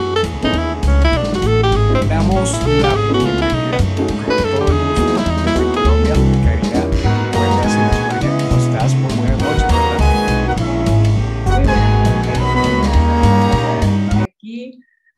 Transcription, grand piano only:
0.42 0.52 A3 medium
0.42 0.53 B3 medium
0.42 0.53 C#4 medium
0.42 0.53 E4 medium
0.42 0.53 G#4 medium
1.89 2.00 G#3 medium
1.89 2.00 C4 medium
1.89 2.00 D4 medium
1.89 2.00 E4 medium
1.89 2.01 G4 medium
3.09 3.47 A3 medium
3.09 3.47 B3 medium
3.09 3.47 C#4 medium
3.09 3.47 E4 medium
3.09 3.48 G#4 medium
3.97 4.07 A3 medium
3.97 4.08 C#4 medium
3.97 4.08 D#4 medium
3.97 4.08 F#4 medium
3.97 4.08 G#4 medium
4.27 4.37 A3 medium
4.27 4.37 C#4 medium
4.27 4.37 D#4 medium
4.27 4.37 F#4 medium
4.27 4.37 G#4 medium
4.97 5.13 B3 medium
4.97 5.13 D#4 medium
4.97 5.14 E4 medium
4.97 5.14 F#4 medium
4.97 5.14 G#4 medium
5.54 5.85 B3 medium
5.54 5.85 D#4 medium
5.54 5.85 E4 medium
5.54 5.85 F#4 medium
5.54 5.85 G#4 medium
6.15 6.31 C4 medium
6.15 6.31 D4 medium
6.15 6.31 E4 medium
6.15 6.32 F#4 medium
6.15 6.32 A4 medium
6.74 7.03 C#4 medium
6.74 7.03 D#4 medium
6.74 7.04 E4 medium
6.74 7.04 G4 medium
6.74 7.04 A#4 medium

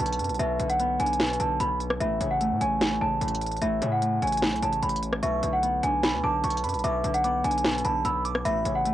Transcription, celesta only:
0.00 0.36 A5 medium
0.39 0.68 E5 loud
0.70 0.98 F#5 medium
1.00 1.38 G#5 medium
1.40 1.58 A5 medium
1.60 1.78 B5 medium
2.01 2.29 E5 loud
2.31 2.59 F#5 medium
2.61 2.99 G#5 medium
3.01 3.58 A5 medium
3.62 3.90 E5 loud
3.92 4.20 F#5 medium
4.22 4.60 G#5 medium
4.62 4.80 A5 medium
4.83 5.00 B5 medium
5.23 5.51 E5 loud
5.53 5.81 F#5 medium
5.83 6.21 G#5 medium
6.24 6.80 A5 medium
6.84 7.12 E5 loud
7.14 7.42 F#5 medium
7.44 7.82 G#5 medium
7.85 8.02 A5 medium
8.05 8.22 B5 medium
8.45 8.73 E5 loud
8.75 8.94 F#5 medium

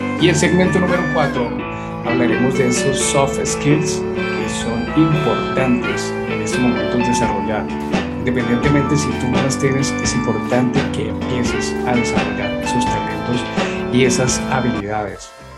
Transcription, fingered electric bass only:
0.00 0.17 G2 medium
0.20 0.88 F2 medium
0.89 1.57 C2 medium
1.60 2.28 A1 medium
2.30 2.98 B1 medium
3.00 3.68 C2 medium
3.71 4.39 A1 medium
4.41 5.09 C2 medium
5.12 5.80 B1 medium
5.82 6.50 A1 medium
6.52 7.20 C2 medium
7.22 7.91 D2 medium
7.93 8.37 E2 medium
8.40 muted fingered electric bass stroke soft
8.64 9.32 F2 medium
9.34 10.03 G2 medium
10.05 10.73 A2 medium
10.75 11.43 F2 medium
11.46 12.14 D2 medium
12.16 12.85 C2 medium
12.87 13.55 A1 medium
13.57 14.26 B1 medium
14.28 14.80 C2 medium

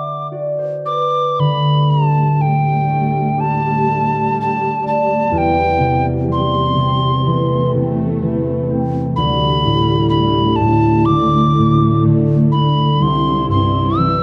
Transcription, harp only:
0.00 1.17 D3 medium
0.00 1.08 A3 soft
0.00 0.44 A4 soft
0.00 0.32 D5 soft
0.00 1.50 E5 soft
0.00 1.13 F#5 soft
0.00 0.20 A5 soft
0.31 2.75 F#4 soft
0.31 2.17 D5 soft
0.58 0.92 C5 soft
0.86 2.91 B4 soft
1.39 5.29 D3 soft
1.91 2.89 A3 soft
2.41 4.60 A4 soft
2.89 3.87 A3 soft
3.38 4.34 G4 soft
3.88 7.21 A3 soft
4.35 6.70 G4 soft
4.82 6.67 D5 soft
5.32 9.22 E2 medium
5.80 6.76 C3 soft
6.28 9.22 G3 soft
6.77 7.73 C3 soft
7.26 7.79 E3 medium
7.74 9.22 C3 medium
8.22 9.22 E3 medium
8.70 11.70 C4 soft
9.18 13.05 D2 medium
9.65 10.60 A2 soft
10.12 13.44 A3 soft
10.61 11.12 A2 medium
11.08 11.61 D3 medium
11.58 12.09 A2 soft
12.05 13.05 D3 soft
12.54 14.22 D4 medium
13.01 14.22 C2 medium
13.48 14.22 G2 soft
13.98 14.22 E3 soft

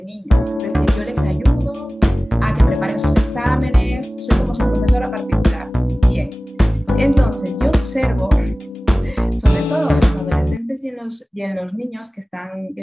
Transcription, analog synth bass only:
0.31 0.43 B1 loud
0.75 0.85 D2 loud
1.17 1.39 D2 medium
1.45 1.67 B1 loud
2.03 2.24 F#1 loud
2.31 2.53 A#1 medium
2.60 2.71 B1 loud
3.04 3.14 D2 medium
3.46 3.67 D2 medium
3.74 3.96 B1 medium
4.31 4.53 F#1 loud
4.60 4.93 A1 loud
5.32 5.42 A1 loud
5.74 5.96 B1 medium
6.03 6.24 B1 medium
6.60 6.82 A1 medium
6.89 7.10 G#1 medium
7.17 7.29 A1 medium
7.61 7.71 B1 medium
8.03 8.24 B1 medium
8.31 8.53 A1 medium
8.88 9.10 F#1 loud
9.17 9.39 A#1 medium
9.46 9.57 B1 medium
9.90 10.00 D2 loud
10.31 10.53 D2 medium

